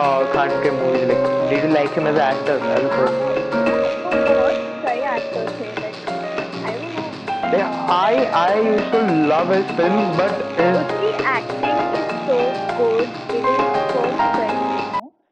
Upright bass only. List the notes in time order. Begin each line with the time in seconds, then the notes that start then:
Already playing: F#2
0.49 C#2
0.95 C2
1.71 F2
2.16 A#1
2.91 C#2
3.36 D#2
3.66 D#2
4.11 D#2
4.26 D#2
5.32 A#1
5.77 D#2
6.53 A#1
6.97 G#1
7.72 D#2
8.18 G#1
8.94 G#2
9.38 C#2
10.14 G#1
10.59 F1
11.34 A#1
11.79 D#2
12.54 A#1
12.99 A#1
13.74 D#2
14.19 G#1
14.93 D#2